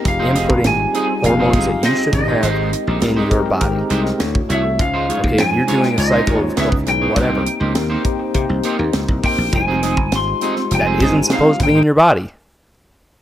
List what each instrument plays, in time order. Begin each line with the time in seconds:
0.04 slap bass F1, tine electric piano C4 D#4 F4 G4 G#4, lead electric guitar F5, muted clean electric guitar stroke, kick, closed hi-hat
0.20 clean electric guitar C4 D#4 G#4 C5
0.34 clean electric guitar C4 D#4 G#4 D#5, snare, closed hi-hat
0.50 slap bass G1, muted clean electric guitar stroke, kick
0.64 slap bass G#1, tine electric piano G3 C4 D#4 F4 G4, lead electric guitar G#5, snare, closed hi-hat
0.79 muted clean electric guitar stroke
0.93 tine electric piano G3 C4 D#4 F4 G#4, clean electric guitar C4 D#4 G#4 D#5, closed hi-hat
1.09 muted clean electric guitar stroke
1.22 slap bass F1, tine electric piano C4 D#4 F4 G4 G#4, lead electric guitar F5, muted clean electric guitar stroke, closed hi-hat
1.40 clean electric guitar C4 D#4 G#4 C5
1.53 slap bass G1, clean electric guitar C4 D#4 G#4 D#5, kick, closed hi-hat
1.68 tine electric piano C4 D#4 F4 G4 G#4, muted clean electric guitar stroke
1.83 clean electric guitar C4 D#4 G#4 C5, lead electric guitar D#5, snare, closed hi-hat
1.99 muted clean electric guitar stroke
2.12 slap bass G#1, tine electric piano G#3 C4 D#4 G4 G#4, lead electric guitar D#5, muted clean electric guitar stroke, kick, snare, closed hi-hat
2.19 tine electric piano A#4
2.28 clean electric guitar G#3 D#4 G4 C5
2.43 slap bass G#1, clean electric guitar G#3 D#4 G4 C5, closed hi-hat
2.73 muted clean electric guitar stroke, closed hi-hat
2.87 slap bass A#1, clean electric guitar G#3 D#4 G4 C5
3.00 slap bass C2, tine electric piano G#3 C4 D#4 G4 A#4, snare, closed hi-hat
3.16 clean electric guitar G#3 D#4 G4 C5
3.28 tine electric piano G#3 C4 D#4 G4 A#4, lead electric guitar C#5, muted clean electric guitar stroke, kick, closed hi-hat
3.46 muted clean electric guitar stroke
3.60 slap bass G#1, tine electric piano G#3 C4 D#4 G4 A#4, muted clean electric guitar stroke, kick, closed hi-hat
3.75 muted clean electric guitar stroke
3.90 slap bass C2, clean electric guitar G#3 D#4 G4 C5, closed hi-hat
4.04 tine electric piano G#3 C4 D#4 G4 A#4, muted clean electric guitar stroke, snare
4.18 slap bass D2, tine electric piano A3 D4 E4 F#4 C#5, muted clean electric guitar stroke, snare, closed hi-hat
4.34 muted clean electric guitar stroke, kick
4.49 slap bass C2, tine electric piano A3 D4 E4 F#4 C#5, clean electric guitar A3 E4 F#4 C#5, closed hi-hat
4.53 lead electric guitar E5
4.64 muted clean electric guitar stroke
4.78 slap bass C#2, tine electric piano G#3 C#4 D#4 F4 C5, lead electric guitar F5, muted clean electric guitar stroke, kick, closed hi-hat
4.94 clean electric guitar G#3 D#4 F4 C5
5.09 clean electric guitar G#3 D#4 F4 C#5, closed hi-hat
5.23 slap bass D#2, muted clean electric guitar stroke, kick
5.38 slap bass F2, tine electric piano G#3 C#4 D#4 F4 C5, lead electric guitar G#5, snare, closed hi-hat
5.53 muted clean electric guitar stroke
5.67 tine electric piano G#3 C#4 D#4 F4 C5, clean electric guitar G#3 D#4 F4 C#5, closed hi-hat
5.82 lead electric guitar G5, muted clean electric guitar stroke, snare
5.97 slap bass C#2, tine electric piano G#3 C#4 D#4 F4 C5, lead electric guitar D#5, muted clean electric guitar stroke, closed hi-hat
6.12 clean electric guitar G#3 D#4 F4 C5
6.27 slap bass D#2, clean electric guitar G#3 D#4 F4 C#5, kick, closed hi-hat
6.41 tine electric piano G#3 C#4 D#4 F4 C5, lead electric guitar C#5, muted clean electric guitar stroke
6.57 slap bass C#2, tine electric piano G#3 C#4 D#4 E4 B4, clean electric guitar B3 E4 G#4 C#5, lead electric guitar E5, snare, closed hi-hat
6.72 muted clean electric guitar stroke, kick
6.86 slap bass B1, tine electric piano G#3 C#4 D#4 E4 B4, lead electric guitar G5, muted clean electric guitar stroke, snare, closed hi-hat
7.01 clean electric guitar B3 E4 G#4 C#5
7.16 slap bass C2, clean electric guitar A#3 D#4 G4 C5, tine electric piano A#3 C4 D#4 G4 C5, kick, closed hi-hat
7.45 muted clean electric guitar stroke, closed hi-hat
7.60 slap bass C#2, clean electric guitar A#3 D#4 G4 C5
7.74 slap bass D#2, tine electric piano A#3 C4 D#4 G4 A#4, muted clean electric guitar stroke, snare, closed hi-hat
7.90 clean electric guitar A#3 D#4 G4 C5
8.05 tine electric piano A#3 C4 D#4 G4 C5, muted clean electric guitar stroke, kick, closed hi-hat
8.19 muted clean electric guitar stroke
8.34 slap bass C3, tine electric piano A#3 C4 D#4 G4 C5, muted clean electric guitar stroke, kick, closed hi-hat
8.49 slap bass C2, muted clean electric guitar stroke
8.63 clean electric guitar A#3 D#4 G4 C5, closed hi-hat
8.79 slap bass D#2, tine electric piano A#3 C4 D#4 G4 C5, muted clean electric guitar stroke
8.93 slap bass C#2, muted clean electric guitar stroke, snare, closed hi-hat
9.08 slap bass C2, muted clean electric guitar stroke, kick
9.23 clean electric guitar A#3 D#4 G4 C5, tine electric piano A#3 C4 D#4 G4 C5, lead electric guitar G5, kick, open hi-hat
9.38 slap bass A#1, muted clean electric guitar stroke
9.52 slap bass F1, tine electric piano G3 G#3 D#4 F4 C5, lead electric guitar G#5, muted clean electric guitar stroke, kick, closed hi-hat
9.68 clean electric guitar C4 D#4 G#4 C5
9.82 clean electric guitar C4 D#4 G#4 D#5, snare, closed hi-hat
9.97 slap bass G1, muted clean electric guitar stroke, kick
10.11 slap bass G#1, tine electric piano G#3 D#4 F4 G4 C5, snare, closed hi-hat
10.16 lead electric guitar C6
10.27 muted clean electric guitar stroke
10.41 tine electric piano G#3 D#4 F4 G4 C5, clean electric guitar C4 D#4 G#4 D#5, closed hi-hat
10.56 muted clean electric guitar stroke, snare
10.71 slap bass F1, tine electric piano G3 G#3 D#4 F4 C5, muted clean electric guitar stroke, closed hi-hat
10.75 lead electric guitar G#5
10.87 clean electric guitar C4 D#4 G#4 C5
11.00 slap bass G1, clean electric guitar C4 D#4 G#4 D#5, kick, closed hi-hat
11.15 tine electric piano G#3 D#4 F4 G4 A#4, muted clean electric guitar stroke
11.30 clean electric guitar C4 D#4 G#4 C5, lead electric guitar F5, snare, closed hi-hat
11.46 muted clean electric guitar stroke
11.58 slap bass G#1, tine electric piano A#3 D#4 G#4 C5, muted clean electric guitar stroke, kick, snare, closed hi-hat
11.63 lead electric guitar G5
11.75 clean electric guitar G#3 D#4 G4 C5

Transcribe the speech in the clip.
inputting hormones that you shouldn't have in your body. Okay, if you're doing a cycle of, of whatever it, that isn't supposed to be in your body,